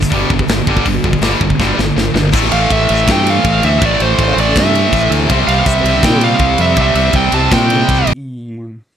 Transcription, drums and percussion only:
0.03 kick medium
0.12 kick medium
0.12 open hi-hat soft
0.30 kick medium
0.39 kick medium
0.49 snare medium
0.49 open hi-hat soft
0.67 kick medium
0.77 kick medium
0.86 kick loud
0.86 open hi-hat medium
1.04 kick medium
1.13 kick medium
1.22 snare loud
1.22 open hi-hat medium
1.41 kick medium
1.50 kick medium
1.60 kick medium
1.60 snare medium
1.79 snare medium
1.98 snare medium
2.16 snare medium
2.33 kick loud
2.33 crash loud
2.52 ride medium
2.71 kick medium
2.71 ride loud
2.89 ride medium
3.07 kick loud
3.07 snare loud
3.07 ride loud
3.27 ride medium
3.44 kick medium
3.44 ride loud
3.63 ride medium
3.82 kick loud
3.82 ride loud
4.00 ride medium
4.19 kick medium
4.19 ride loud
4.38 ride medium
4.56 kick loud
4.56 snare loud
4.56 ride loud
4.75 ride medium
4.93 kick medium
4.93 ride medium
5.12 ride medium
5.30 kick loud
5.30 ride loud
5.48 ride medium
5.66 kick medium
5.66 ride loud
5.86 ride medium
6.03 kick loud
6.03 snare loud
6.03 ride loud
6.21 ride medium
6.39 kick medium
6.39 ride medium
6.58 ride medium
6.77 kick loud
6.77 ride loud
6.95 ride medium
7.13 kick medium
7.13 ride loud
7.32 ride medium
7.51 kick loud
7.51 snare loud
7.51 ride medium
7.70 ride medium
7.89 kick medium
7.89 ride loud
8.07 ride medium

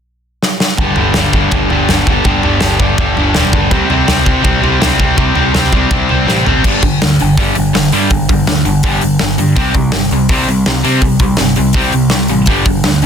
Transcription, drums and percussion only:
0.42 snare medium
0.60 snare medium
0.77 kick loud
0.77 floor tom medium
0.96 floor tom medium
1.14 snare medium
1.14 floor tom medium
1.33 kick medium
1.33 floor tom medium
1.51 kick loud
1.51 floor tom medium
1.70 floor tom medium
1.89 snare medium
1.89 floor tom medium
2.07 kick medium
2.07 floor tom medium
2.24 kick medium
2.24 floor tom medium
2.43 floor tom medium
2.60 snare medium
2.60 floor tom medium
2.79 kick medium
2.79 floor tom medium
2.98 kick loud
2.98 floor tom medium
3.17 floor tom medium
3.34 snare medium
3.34 floor tom medium
3.53 kick medium
3.53 floor tom medium
3.71 kick medium
3.71 floor tom medium
3.90 floor tom medium
4.08 snare loud
4.08 floor tom medium
4.26 kick medium
4.26 floor tom medium
4.44 kick loud
4.44 floor tom medium
4.64 floor tom medium
4.82 snare loud
4.82 floor tom medium
4.99 kick medium
4.99 floor tom medium
5.18 kick medium
5.18 floor tom medium
5.35 floor tom medium
5.54 snare medium
5.54 floor tom medium
5.73 kick medium
5.73 floor tom medium
5.91 kick loud
5.91 floor tom medium
6.09 floor tom medium
6.28 snare soft
6.46 floor tom medium
6.64 kick loud
6.64 crash medium
6.83 kick medium
6.83 open hi-hat medium
7.02 snare loud
7.02 open hi-hat medium
7.20 open hi-hat medium
7.37 kick loud
7.37 open hi-hat medium
7.55 open hi-hat medium
7.75 snare medium
7.75 open hi-hat medium
7.92 open hi-hat medium
8.10 kick medium
8.10 open hi-hat medium
8.29 kick medium
8.29 open hi-hat medium
8.47 snare loud
8.47 open hi-hat medium
8.65 open hi-hat medium
8.83 kick loud
8.83 open hi-hat medium
9.01 open hi-hat medium
9.19 snare loud
9.19 open hi-hat medium
9.38 open hi-hat medium
9.56 kick medium
9.56 open hi-hat medium
9.74 kick medium
9.74 open hi-hat medium
9.92 snare loud
9.92 open hi-hat medium
10.11 open hi-hat medium
10.29 kick loud
10.29 open hi-hat medium
10.48 open hi-hat medium
10.66 snare loud
10.66 open hi-hat medium
10.84 open hi-hat medium
11.02 kick medium
11.02 open hi-hat medium
11.19 kick medium
11.19 open hi-hat medium
11.37 snare medium
11.37 open hi-hat medium
11.56 open hi-hat medium
11.73 kick loud
11.73 open hi-hat medium
11.92 open hi-hat soft
12.10 snare medium
12.10 open hi-hat medium
12.28 open hi-hat soft
12.46 kick medium
12.46 open hi-hat medium
12.65 kick medium
12.65 open hi-hat medium
12.84 snare loud
12.84 open hi-hat medium
13.02 open hi-hat soft

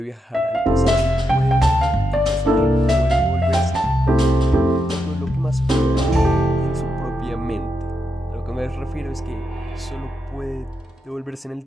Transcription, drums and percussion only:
0.66 brush sweep soft
0.86 snare medium
0.86 ride medium
0.97 hi-hat pedal soft
1.18 snare soft
1.30 brush sweep soft
1.61 snare soft
1.61 hi-hat pedal medium
1.82 snare soft
1.94 brush sweep soft
2.25 snare medium
2.25 hi-hat pedal medium
2.58 brush sweep soft
2.88 snare soft
2.88 hi-hat pedal soft
3.09 snare soft
3.21 brush sweep soft
3.52 snare medium
3.52 hi-hat pedal medium
3.74 snare soft
3.86 brush sweep soft
4.18 snare medium
4.18 hi-hat pedal medium
4.40 snare soft
4.53 brush sweep soft
4.89 snare medium
4.89 hi-hat pedal soft
5.28 brush sweep soft
5.69 snare medium
5.69 hi-hat pedal soft
5.97 snare soft
6.12 kick soft
6.12 crash medium
6.41 cymbal swell soft

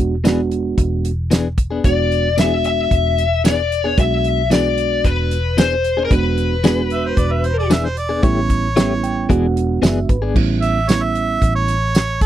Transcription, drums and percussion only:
0.25 snare loud
0.25 closed hi-hat medium
0.25 tambourine loud
0.51 closed hi-hat medium
0.78 kick medium
0.78 closed hi-hat medium
1.05 closed hi-hat medium
1.31 snare loud
1.31 closed hi-hat medium
1.31 tambourine loud
1.58 kick medium
1.58 closed hi-hat medium
1.84 kick loud
1.84 closed hi-hat medium
2.12 closed hi-hat medium
2.38 snare loud
2.38 closed hi-hat medium
2.38 tambourine loud
2.64 closed hi-hat medium
2.91 kick medium
2.91 closed hi-hat medium
3.18 closed hi-hat medium
3.45 snare loud
3.45 closed hi-hat medium
3.45 tambourine loud
3.72 closed hi-hat medium
3.98 kick loud
3.98 closed hi-hat medium
4.24 closed hi-hat medium
4.51 snare loud
4.51 closed hi-hat medium
4.51 tambourine medium
4.78 closed hi-hat medium
5.04 kick medium
5.04 closed hi-hat medium
5.31 closed hi-hat medium
5.58 snare loud
5.58 closed hi-hat medium
5.58 tambourine loud
5.84 closed hi-hat medium
6.11 kick loud
6.11 closed hi-hat medium
6.38 closed hi-hat medium
6.64 snare medium
6.64 closed hi-hat medium
6.64 tambourine medium
6.90 closed hi-hat medium
7.17 kick medium
7.17 closed hi-hat medium
7.44 closed hi-hat medium
7.71 snare loud
7.71 closed hi-hat medium
7.71 tambourine loud
7.86 snare soft
7.97 closed hi-hat medium
8.23 kick loud
8.23 closed hi-hat medium
8.50 kick medium
8.50 closed hi-hat medium
8.77 snare loud
8.77 closed hi-hat medium
8.77 tambourine loud
9.04 closed hi-hat medium
9.30 kick medium
9.30 closed hi-hat medium
9.57 closed hi-hat medium
9.83 snare loud
9.83 closed hi-hat medium
9.83 tambourine loud
10.09 kick medium
10.09 closed hi-hat medium
10.36 kick medium
10.36 crash medium
10.62 closed hi-hat medium
10.89 snare loud
10.89 closed hi-hat medium
10.89 tambourine loud
11.15 closed hi-hat medium
11.42 kick medium
11.42 closed hi-hat medium
11.68 closed hi-hat medium
11.95 snare loud
11.95 closed hi-hat medium
11.95 tambourine loud
12.21 kick medium
12.21 closed hi-hat medium

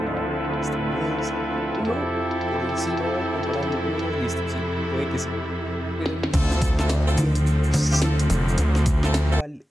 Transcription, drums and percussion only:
0.07 closed hi-hat soft
0.17 closed hi-hat medium
0.45 closed hi-hat soft
0.53 closed hi-hat medium
0.62 closed hi-hat soft
0.73 closed hi-hat medium
1.19 closed hi-hat soft
1.29 closed hi-hat medium
1.75 closed hi-hat soft
1.85 closed hi-hat medium
2.31 closed hi-hat soft
2.41 closed hi-hat medium
2.69 closed hi-hat soft
2.78 closed hi-hat medium
2.87 closed hi-hat soft
2.97 closed hi-hat medium
3.43 closed hi-hat soft
3.53 closed hi-hat medium
3.63 closed hi-hat soft
3.72 closed hi-hat soft
3.99 closed hi-hat soft
6.06 snare medium
6.23 snare medium
6.34 kick loud
6.34 closed hi-hat medium
6.34 crash loud
6.34 shaker medium
6.51 snare soft
6.51 shaker soft
6.62 kick loud
6.62 closed hi-hat medium
6.62 shaker medium
6.79 snare medium
6.79 shaker soft
6.90 snare loud
6.90 closed hi-hat medium
6.90 shaker medium
7.08 shaker soft
7.18 closed hi-hat medium
7.18 shaker medium
7.35 closed hi-hat soft
7.35 shaker soft
7.47 shaker medium
7.64 shaker soft
7.74 closed hi-hat medium
7.74 shaker medium
7.92 shaker soft
8.02 snare loud
8.02 closed hi-hat medium
8.02 shaker medium
8.19 closed hi-hat medium
8.19 shaker soft
8.30 closed hi-hat medium
8.30 shaker medium
8.48 shaker soft
8.58 closed hi-hat medium
8.58 shaker medium
8.76 snare soft
8.76 shaker soft
8.86 kick loud
8.86 closed hi-hat medium
8.86 shaker loud
9.04 snare medium
9.04 shaker soft
9.14 snare loud
9.14 closed hi-hat medium
9.14 shaker medium
9.32 shaker soft

